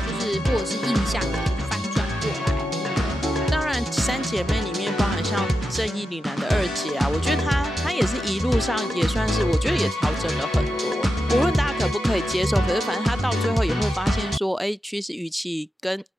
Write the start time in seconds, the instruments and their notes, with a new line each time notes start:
Already playing: grand piano D4 G4 B4 F#5, clean electric guitar E4 G4 D5, string section C#5 C#6
0.07 synth arpeggio sound E3, closed hi-hat, shaker
0.20 analog synth bass E2, synth arpeggio sound G3, open hi-hat, shaker
0.33 analog synth bass E2, synth arpeggio sound D3, closed hi-hat, shaker
0.44 analog synth bass A1, synth arpeggio sound C#3, grand piano C#4 E4 G4 B4, clean electric guitar G4 A4 C#5, kick, closed hi-hat, shaker
0.58 synth arpeggio sound E3, closed hi-hat, shaker
0.70 synth arpeggio sound G3, muted clean electric guitar stroke, open hi-hat, shaker
0.83 synth arpeggio sound C#3, clean electric guitar G4 A4 C#5, cross-stick, closed hi-hat, shaker
0.95 synth arpeggio sound E3, kick, snare, closed hi-hat, shaker
1.08 analog synth bass A1, synth arpeggio sound A3, closed hi-hat, shaker
1.20 analog synth bass A1, synth arpeggio sound C#3, grand piano C#4 E4 G4 B4, open hi-hat, shaker
1.33 synth arpeggio sound E3, clean electric guitar G4 A4 C#5, cross-stick, closed hi-hat, shaker
1.46 synth arpeggio sound G3, kick, closed hi-hat, shaker
1.59 analog synth bass C#2, synth arpeggio sound C#3, muted clean electric guitar stroke, snare, shaker
1.71 analog synth bass G2, synth arpeggio sound E3, muted clean electric guitar stroke, open hi-hat, shaker
1.84 synth arpeggio sound G3, closed hi-hat, shaker
1.96 synth arpeggio sound C#3, clean electric guitar G4 A4 C#5, kick, snare, closed hi-hat, shaker
2.09 analog synth bass A1, synth arpeggio sound E3, closed hi-hat, shaker
2.21 analog synth bass D2, synth arpeggio sound E3, clean electric guitar E4 F#4 C#5, open hi-hat, shaker
2.34 synth arpeggio sound C#3, closed hi-hat, shaker
2.46 analog synth bass D2, synth arpeggio sound C#3, grand piano C#4 E4 F#4 A4, kick, closed hi-hat, shaker
2.60 synth arpeggio sound D3, closed hi-hat
2.72 synth arpeggio sound E3, muted clean electric guitar stroke, open hi-hat, shaker
2.85 synth arpeggio sound C#3, clean electric guitar E4 F#4 C#5, cross-stick, closed hi-hat, shaker
2.97 synth arpeggio sound D3, kick, snare, closed hi-hat, shaker
3.10 analog synth bass D2, synth arpeggio sound F#3, closed hi-hat, shaker
3.22 analog synth bass D2, synth arpeggio sound C#3, grand piano C#4 E4 F#4 A4, open hi-hat, shaker
3.35 synth arpeggio sound D3, clean electric guitar E4 F#4 C#5, cross-stick, closed hi-hat, shaker
3.48 analog synth bass D2, synth arpeggio sound E3, kick, closed hi-hat, shaker
3.60 synth arpeggio sound C#3, muted clean electric guitar stroke, shaker
3.73 analog synth bass D2, synth arpeggio sound D3, muted clean electric guitar stroke, open hi-hat, shaker
3.86 synth arpeggio sound E3, closed hi-hat, shaker
3.98 synth arpeggio sound C#3, clean electric guitar E4 F#4 C#5, kick, snare, closed hi-hat, shaker
4.11 synth arpeggio sound D3, closed hi-hat, shaker
4.23 analog synth bass D2, synth arpeggio sound E3, open hi-hat, shaker
4.36 analog synth bass D2, synth arpeggio sound C#3, closed hi-hat, shaker
4.48 analog synth bass G2, synth arpeggio sound D3, grand piano B3 D4 F#4 A4, clean electric guitar F#4 A4 B4, kick, closed hi-hat, shaker
4.61 synth arpeggio sound F#3, closed hi-hat, shaker
4.74 synth arpeggio sound G3, muted clean electric guitar stroke, open hi-hat, shaker
4.86 synth arpeggio sound D3, clean electric guitar F#4 A4 B4, cross-stick, closed hi-hat, shaker
4.99 synth arpeggio sound F#3, kick, snare, closed hi-hat, shaker
5.11 analog synth bass G2, synth arpeggio sound A3, closed hi-hat, shaker
5.23 analog synth bass G2, synth arpeggio sound D3, grand piano B3 D4 F#4 A4, open hi-hat, shaker
5.37 synth arpeggio sound F#3, clean electric guitar F#4 A4 C#5, cross-stick, closed hi-hat, shaker
5.50 synth arpeggio sound G3, kick, closed hi-hat, shaker
5.62 analog synth bass B2, synth arpeggio sound D3, muted clean electric guitar stroke, snare, closed hi-hat, shaker
5.74 analog synth bass D2, synth arpeggio sound F#3, muted clean electric guitar stroke, open hi-hat, shaker
5.88 synth arpeggio sound G3, closed hi-hat, shaker
6.25 snare
6.38 snare
6.49 analog synth bass E2, grand piano G3 B3 D4 F#5, clean electric guitar G4 B4 D5 E5, string section B4 C#6, kick, closed hi-hat, crash, shaker
6.63 closed hi-hat
6.76 open hi-hat, shaker
6.89 cross-stick, closed hi-hat, shaker
7.01 kick, snare, closed hi-hat, shaker
7.13 analog synth bass E2, muted clean electric guitar stroke, closed hi-hat, shaker
7.25 analog synth bass E2, grand piano G3 B3 D4 F#5, clean electric guitar G4 B4 D5 E5, open hi-hat, shaker
7.39 cross-stick, closed hi-hat, shaker
7.51 analog synth bass E2, muted clean electric guitar stroke, kick, closed hi-hat, shaker
7.64 clean electric guitar G4 B4 D5 E5, closed hi-hat, shaker
7.77 analog synth bass E2, open hi-hat, shaker
7.90 closed hi-hat, shaker
8.01 clean electric guitar G4 B4 D5 E5, kick, snare, closed hi-hat, shaker
8.14 closed hi-hat, shaker
8.27 analog synth bass E2, open hi-hat, shaker
8.39 analog synth bass E2, closed hi-hat, shaker
8.51 analog synth bass A1, grand piano B3 C#4 E4 G4, clean electric guitar G4 A4 C#5 E5, kick, closed hi-hat, shaker
8.65 closed hi-hat, shaker
8.77 open hi-hat, shaker
8.90 cross-stick, closed hi-hat, shaker
9.02 kick, snare, closed hi-hat, shaker
9.15 analog synth bass A1, muted clean electric guitar stroke, closed hi-hat, shaker
9.28 analog synth bass A1, grand piano B3 C#4 E4 G4, clean electric guitar G4 A4 C#5 E5, open hi-hat, shaker
9.41 cross-stick, closed hi-hat, shaker
9.53 muted clean electric guitar stroke, kick, closed hi-hat, shaker
9.65 analog synth bass C#2, clean electric guitar G4 A4 C#5 E5, snare, closed hi-hat, shaker
9.78 analog synth bass G2, open hi-hat, shaker
9.91 closed hi-hat, shaker
10.03 clean electric guitar G4 A4 C#5 E5 A5, kick, snare, closed hi-hat, shaker
10.16 analog synth bass A1, closed hi-hat, shaker
10.28 analog synth bass D2, clean electric guitar F#4 C#5 D5 E5, open hi-hat, shaker
10.41 closed hi-hat, shaker
10.53 analog synth bass D2, grand piano A3 E4 F#4, kick, closed hi-hat, shaker
10.67 closed hi-hat
10.79 open hi-hat, shaker
10.92 cross-stick, closed hi-hat, shaker
11.04 kick, snare, closed hi-hat, shaker
11.17 analog synth bass D2, muted clean electric guitar stroke, closed hi-hat, shaker
11.28 analog synth bass D2, grand piano A3 E4 F#4, clean electric guitar F#4 C#5 D5 E5, open hi-hat, shaker
11.42 cross-stick, closed hi-hat, shaker
11.55 analog synth bass D2, muted clean electric guitar stroke, kick, closed hi-hat, shaker
11.67 clean electric guitar F#4 C#5 D5 E5, closed hi-hat, shaker
11.80 analog synth bass D2, open hi-hat, shaker
11.93 closed hi-hat, shaker
12.05 clean electric guitar F#4 C#5 D5 E5, kick, snare, closed hi-hat, shaker
12.18 closed hi-hat, shaker
12.30 analog synth bass D2, open hi-hat, shaker
12.43 analog synth bass D2, closed hi-hat, shaker
12.55 analog synth bass G2, grand piano A3 B3 D4 F#5, clean electric guitar G4 A4 B4 F#5, kick, closed hi-hat, shaker
12.68 closed hi-hat, shaker
12.81 open hi-hat, shaker
12.94 cross-stick, closed hi-hat, shaker
13.06 kick, snare, closed hi-hat, shaker
13.18 analog synth bass G2, muted clean electric guitar stroke, closed hi-hat, shaker
13.31 analog synth bass G2, grand piano A3 B3 D4 F#4, clean electric guitar G4 A4 B4 F#5, open hi-hat, shaker
13.44 cross-stick, closed hi-hat, shaker
13.56 muted clean electric guitar stroke, kick, closed hi-hat, shaker
13.69 analog synth bass B2, clean electric guitar G4 A4 B4 F#5, snare, closed hi-hat, shaker
13.82 analog synth bass D2, clean electric guitar G5, open hi-hat, shaker
13.94 analog synth bass G1, closed hi-hat, shaker
14.06 analog synth bass G1, clean electric guitar G4 A4 B4 E5 F#5, kick, snare, closed hi-hat, shaker
14.19 closed hi-hat, shaker
14.32 analog synth bass D2, open hi-hat, shaker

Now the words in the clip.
就是或者是印象给翻转过来。嗯。对，当然，三姐妹里面包含像正义凛然的二姐啊，我觉得她她也是一路上也算是，我觉得也调整了很多。不论大家可不可以接受，可是反正她到最后也会发现说，哎，其实与其跟